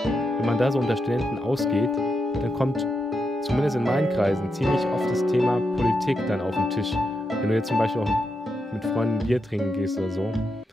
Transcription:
Already playing: D5
0.05 E3 B3 D4 G#4, kick
0.43 D4 G5
0.81 G#4 G5
1.18 E3 G#5, kick
1.59 D4
1.97 G#4
2.34 E3, kick
2.75 D4
3.12 G#4
3.49 G#3 G5, kick
3.85 F#3 E5
4.25 E3 G5
4.62 D3 F#3 C4 D4 A5, kick
4.67 F#4
5.01 C4 E5
5.39 D4 A5
5.78 D3 A5, kick
6.16 C4 E5
6.52 D4 A5
6.91 D3 A5, kick
7.30 C4 E5
7.68 D4 A5
8.06 D3 A5, kick
8.46 C4
8.84 D4
9.20 A2, kick
9.58 C#4
9.97 E4
10.34 A2, kick

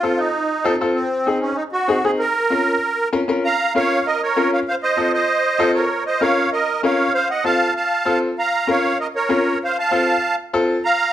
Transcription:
Already playing: F4
0.03 C4 F4 A4
0.17 D#4
0.64 C4 F4 A4
0.81 C4 F4 A4
0.94 C4
1.26 C4 D#4 G#4
1.41 C#4
1.56 D#4
1.72 F#4
1.88 C4 D#4 G#4
2.04 C4 D#4 G#4
2.19 A#4
2.50 C#4 F4 A#4
3.13 C#4 F4 A#4
3.28 C#4 F4 A#4
3.45 F5 A#5
3.75 C#4 F4 A#4 C#5 F5
4.06 A#4 D#5
4.23 A#4 C#5
4.36 C#4 F4 A#4
4.53 C#5 F5
4.68 C5 F5
4.83 C5 D#5
4.96 C4 F4 A4
5.14 C5 D#5
5.59 C4 F4 A4
5.75 A#4 C#5
6.07 C5 D#5
6.21 C#4 F4 A#4 C#5 F5
6.52 A#4 D#5
6.83 C#4 F4 A#4 C#5 F5
7.14 C5 F5
7.30 D#5 F#5
7.44 C4 F4 A4 F5 A5
7.76 F5 A5
8.05 C4 F4 A4
8.38 F5 A#5
8.67 C#4 F4 A#4 C#5 F5
9.00 A#4 D#5
9.16 A#4 C#5
9.29 C#4 F4 A#4
9.64 C5 F5
9.79 F5 A5
9.91 C4 F4 A4
10.53 C4 F4 A4
10.85 F5 A#5

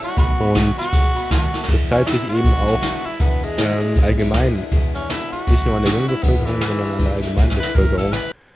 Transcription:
0.00 G3 C#4 E4 F#4 C#5 E5 A5, muted upright bass stroke, ride
0.15 B1 B2 D#3 A3 B3 F#4 D#5 F#5 B5, kick, snare, ride
0.19 F#4
0.38 A3 B3 F#4 D#5 F#5 B5, ride
0.54 B1 B2 D#3 A3 B3 F#4 D#5 F#5 G#5, snare, ride
0.77 A3 B3 F#4 D#5 F#5 B5, muted upright bass stroke, ride
0.92 C#2 D#3 A3 B3 F#4 D#5 F#5 C#6, kick, snare, ride
1.15 A3 B3 F#4 D#5 F#5 B5, muted upright bass stroke, ride
1.30 D#2 B2 D#3 A3 B3 F#4 D#5 F#5 A5, kick, snare, ride
1.52 A3 B3 F#4 D#5 F#5 A5, snare
1.63 snare
1.68 E2 B2 E3 G#3 D4 E4, kick, snare, crash
1.91 E3 G#3 C#4 D4 E4, snare, ride
2.05 E2 B2 E3 G#3 D4 E4, snare, ride
2.28 E3 G#3 D4 E4 F#4, muted upright bass stroke, ride
2.44 B1 E3 G#3 D4 E4, kick, ride
2.66 E3 G#3 D4 E4, snare, ride
2.81 E2 B2 E3 G#3 D4 E4, snare, ride
3.03 E3 G#3 D4 E4, muted upright bass stroke, ride
3.19 E2 B2 E3 G#3 B3 D4 E4, kick, ride
3.42 E3 G#3 D4 E4, ride
3.57 E2 B2 E3 G#3 D4 E4, snare, ride
3.80 E3 G#3 D4 E4, muted upright bass stroke, ride
3.95 B1 E3 G#3 D4 E4, kick, ride
4.17 E3 G#3 D4 E4, snare, ride
4.32 E2 B2 E3 G#3 D4 E4, kick, snare, ride
4.55 E3 G#3 D4 E4, muted upright bass stroke, ride
4.71 E2 B2 E3 G#3 D4 E4, kick, ride
4.93 E3 G#3 C#4 D4 E4, snare, ride
5.09 E2 B2 E3 G#3 D4 E4, snare, ride
5.31 E3 G#3 D4 E4 F#4, muted upright bass stroke, ride
5.47 B1 G#3 D4 E4, kick, snare, ride
5.69 E3 G#3 D4 E4, ride
5.84 E2 B2 E3 G#3 D4 E4, snare, ride
6.08 E3 G#3 D4 E4, muted upright bass stroke, ride
6.23 E2 B2 E3 G#3 B3 D4 E4, kick, snare, ride
6.45 E3 G#3 D4 E4, snare, ride
6.60 E2 B2 E3 G#3 D4 E4, snare, ride
6.83 E3 G#3 D4 E4, muted upright bass stroke, ride
6.98 C#2 E3 G#3 D4 E4, kick, ride
7.21 E3 G#3 D4 E4, muted upright bass stroke, snare, ride
7.37 B1 E2 B2 E3 G#3 D4 E4, kick, snare
7.50 snare
7.59 E3 G#3 D4 E4 B4, snare
7.75 A1 A2 E3 G3 C#4 E4 A#4, kick, ride
7.97 G3 C#4 E4 A4, snare, ride
8.12 A2 E3 G3 C#4 E4 B4, snare, ride

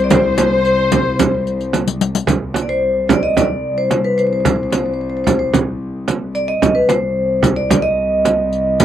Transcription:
Already playing: C2
0.04 D5
0.10 C5, riq, frame drum
0.38 riq, frame drum
0.65 riq
0.92 riq, frame drum
1.19 riq, frame drum
1.47 riq
1.61 riq
1.73 riq, frame drum
1.88 riq
2.01 riq
2.15 riq
2.27 C2, riq, frame drum
2.54 riq, frame drum
2.62 D5
2.69 C5
3.09 riq, frame drum
3.13 D5
3.23 D#5
3.37 D5, riq, frame drum
3.78 C5
3.91 riq, frame drum
4.05 B4
4.18 C5, riq
4.27 C5
4.33 C5
4.40 C5
4.45 C5, riq, frame drum
4.56 C5
4.63 C5
4.71 C5, riq, frame drum
4.78 C5
4.86 C5
4.94 C5
5.01 C5
5.10 C5
5.17 C5
5.24 C5, riq, frame drum
5.33 C5
5.39 C5
5.54 riq, frame drum
6.08 riq, frame drum
6.35 D5, riq
6.48 D#5
6.62 C2, riq, frame drum
6.75 B4
6.89 C5, riq, frame drum
7.43 riq, frame drum
7.56 D5
7.70 riq, frame drum
7.82 D#5
8.25 riq, frame drum
8.53 riq
8.80 riq, frame drum

